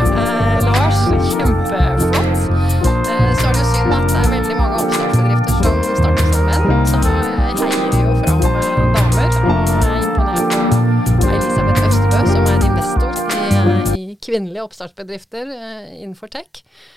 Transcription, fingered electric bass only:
X:1
M:4/4
L:1/16
Q:"Swing 16ths" 1/4=86
K:Bb
V:1 name="Fingered electric bass" clef=bass
z2 G,,, G,,,3 F,,, z F,,, z C,, F,,,3 F,,,2 | B,,, z B,,, B,,,3 F,,,2 B,,, z4 B,,2 B,,, | E,, z E,, E,,3 C,,2 E,, z4 B,,,2 E,, | B,,, z B,,, B,,,3 F,,,2 B,,, z4 B,,2 B,,, |
G,,, z G,,, G,,,3 F,,,2 G,,, z4 G,,2 G,,, |]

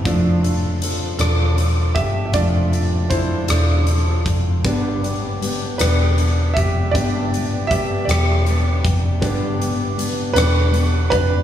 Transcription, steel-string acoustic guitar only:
X:1
M:6/8
L:1/8
Q:3/8=53
K:Gmix
V:1 name="Steel-string acoustic guitar"
[F,DFA] [DFA] [F,DFA] [F,DFA] [F,DFA] [DFA] | [F,DFA] [DFA] [F,DFA] [F,DFA] [F,DFA] [DFA] | [G,,D,G,B,DG] [G,B,DG] [G,B,DG] [G,,D,G,B,DG] [G,B,DG] [G,B,DG] | [G,,D,G,B,DG] [G,B,DG] [G,B,DG] [G,,D,G,B,DG] [G,B,DG] [G,B,DG] |
[G,,D,G,B,DG] [G,B,DG] [G,B,DG] [G,,D,G,B,DG] [G,B,DG] [G,B,DG] |]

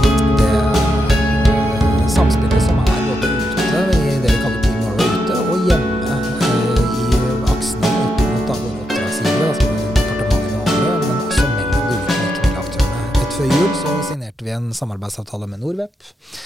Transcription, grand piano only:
X:1
M:4/4
L:1/8
Q:1/4=85
K:F#m
V:1 name="Grand piano"
[A,CG] [A,CG] [A,CG] [A,CG] [A,CG] [A,CG] [A,CA] [A,CA] | [A,CF] [A,CG] [A,CF] [A,CF] [A,CE] [A,CF] [A,CF] [A,CF] | [A,CF] [A,CF] [A,CF] [A,CE] [A,CF] [A,CF] [A,Cg] [A,DF]- | [A,DF] [A,DF] [A,DF] [A,DE] [A,DF] [A,DF] [A,DF] [A,DF] |
[CDB] [CDG] [DBc] [CDB] [CDB] [CDB] [CDB] [CDB] |]
V:2 name="Grand piano" clef=bass
C,3 z4 z | z8 | z6 z D,- | D,2 z6 |
D,3 z4 z |]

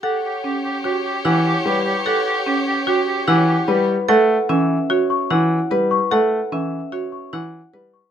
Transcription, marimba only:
X:1
M:5/4
L:1/8
Q:1/4=148
K:Amix
V:1 name="Marimba"
A z C z F z E z3 | A z C z F z E z3 | A z C z F z E z B z | A z C z F z E z B z |]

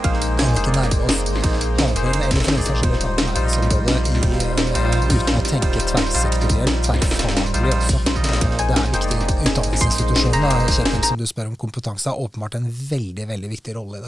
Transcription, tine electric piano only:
X:1
M:4/4
L:1/16
Q:"Swing 16ths" 1/4=172
K:Eb
V:1 name="Tine electric piano"
[B,EAc]6 [B,EAc] [B,EAd]8- [B,EAd] | [B,EAc]6 [B,EAc] [B,EAc]3 z2 [B,EAc] [B,EAd]3 | [G,EFc]6 [G,EFc] [G,EFe]8- [G,EFe] | [G,EFc]6 [G,EFc] [G,EFc]3 [G,EFc]6 |
[G,EFc]6 [G,EFc] [G,EFe]8- [G,EFe] | [G,EFc]6 [G,EFc] [G,EFc]3 z2 [G,EFc] [G,EFe]3 | [B,EAc]6 [B,EAc] [B,EAd]8- [B,EAd] | [B,EAc]6 [B,EAc] [B,EAc]3 [B,EAc]6 |]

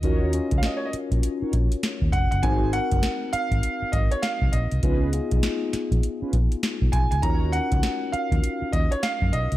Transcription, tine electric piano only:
X:1
M:4/4
L:1/8
Q:"Swing 16ths" 1/4=100
K:Ebm
V:1 name="Tine electric piano"
[DFGB] [DFGd]4 z3 | [=CEGB] [CEGB]4 z3 | [CEFA] [CEFA]4 z3 | [DFGB] [DEGB]4 z3 |]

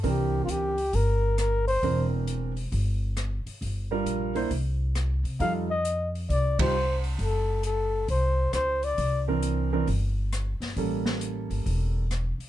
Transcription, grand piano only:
X:1
M:4/4
L:1/8
Q:"Swing" 1/4=134
K:Cmix
V:1 name="Grand piano"
[E,CDB]3 z4 z | [E,CDB]3 z4 z | z [G,DFB]2 [B,DEc] z4 | [G,_EFA] z4 [G,EFG] z2 |
z8 | z [E,CDB]2 [E,CDB] z4 | [G,B,^CA]4- [G,B,CA] z3 |]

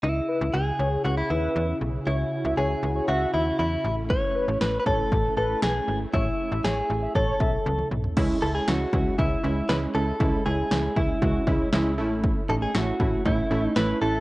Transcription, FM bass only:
X:1
M:4/4
L:1/16
Q:1/4=118
K:C#m
V:1 name="FM bass" clef=bass
C,,2 z C,, C,,2 C,,2 C,,2 D,,2 E,,2 B,,,2 | C,,2 z C,, C,,2 C,,2 C,,2 D,,2 E,,2 A,,,2- | A,,,2 z A,,, A,,,2 A,,,2 A,,,2 A,,,2 B,,,2 G,,,2 | A,,,2 z A,,, A,,,2 A,,,2 A,,,2 B,,,2 C,,2 B,,,2 |
C,,2 C,,2 C,,2 C,,2 C,,2 C,,2 C,,2 C,,2 | C,,2 C,,2 C,,2 C,,2 C,,2 C,,2 C,,2 A,,,2- | A,,,2 A,,,2 A,,,2 A,,,2 A,,,2 A,,,2 A,,,2 A,,,2 |]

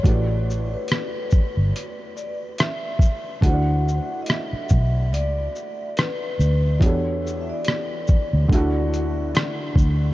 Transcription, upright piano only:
X:1
M:4/4
L:1/8
Q:"Swing 16ths" 1/4=71
K:D
V:1 name="Upright piano"
[A,EFGBd]8 | [A,DEF=cd]8 | [E,B,DFGA]4 [D,A,DEF]4 |]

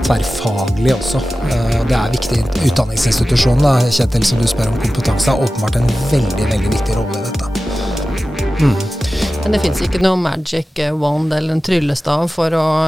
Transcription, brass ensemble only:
X:1
M:4/4
L:1/16
Q:"Swing 16ths" 1/4=144
K:Gm
V:1 name="Brass ensemble"
z16 | z16 | [G,DG] z2 [G,DG] z12 | [G,DG] z2 [G,DG] z12 |
[G,DG] z2 [G,DG] z12 | [G,DG] z2 [G,DG] z6 z [G,DG] z4 |]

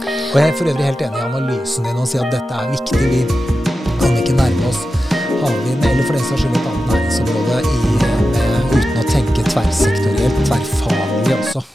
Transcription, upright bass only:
X:1
M:4/4
L:1/16
Q:"Swing 16ths" 1/4=83
K:Bbdor
V:1 name="Upright bass" clef=bass
z16 | B,,, z2 B,, z B,,, E,,2 F,, A,,, z6 | B,,, z2 B,, z B,,, E,,2 z3 A,,,2 E,, z F,,, | E,, z2 B,,, z E,, G,,2 B,,, D,, z6 |]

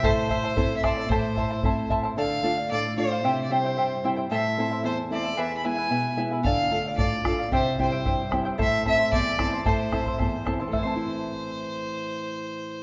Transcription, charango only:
X:1
M:2/4
L:1/16
Q:1/4=112
K:Am
V:1 name="Charango"
[EAcea]2 [Ecea] [Eca] [Ecea]2 [Ecea] [Eca] | [EAcea]2 [Ecea] [Eca] [Ecea]2 [Ecea] [Eca] | [Adf]2 [Adf] [df] [Adf]2 [Adf] [df] | [EGceg]2 [Eceg] [Ecg] [Eceg]2 [Eceg] [Ecg] |
[EAcea]2 [Ecea] [Eca] [Ecea]2 [Ecea] [Eca] | [E^GBe^g]2 [EBeg] [EBg] [EBeg]2 [EBeg] [EBg] | [Adf]2 [Adf] [df] [Adf]2 [Adf] [df] | [EGceg]2 [Eceg] [Ecg] [Eceg]2 [Eceg] [Ecg] |
[EAcea]2 [Ecea] [Eca] [Ecea]2 [Ecea] [Eca] | [EAcea]2 [Ecea] [Eca] [Ecea]2 [Ecea] [Eca] | [EAcea]8- | [EAcea]8 |]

